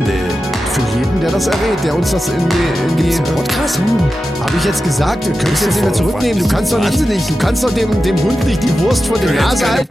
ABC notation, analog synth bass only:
X:1
M:4/4
L:1/16
Q:1/4=122
K:Bmix
V:1 name="Analog synth bass" clef=bass
C,, z C,, C,, G,,, C,, C,, C,, G,,, z C,, C,, C,, z C,, C,, | C,, z C,, C,, G,,, C,, C,, C,, G,,, z C,, C,, C,, z C,, C,, | C,, z C,, C,, G,,, C,, C,, C,, C,, z C,, G,,, C,, z C,, G,,, | G,,, z G,,, G,,, G,, G,,, G,,, G,,, D,, z G,,, G,,, G,,, z G,,, G,,, |
C,, z C,, C,, G,,, C,, C,, C,, G,,, z C,, C,, C,, z C,, C,, |]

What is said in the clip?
Nee. Für jeden, der das errät, der uns das in die, in die, Gibt's äh, Podcast-Huhn? habe ich jetzt gesagt, du könntest jetzt nicht mehr zurücknehmen. Du kannst doch nicht, du kannst doch dem, dem Hund nicht die Wurst vor die jetzt Nase keine- halten.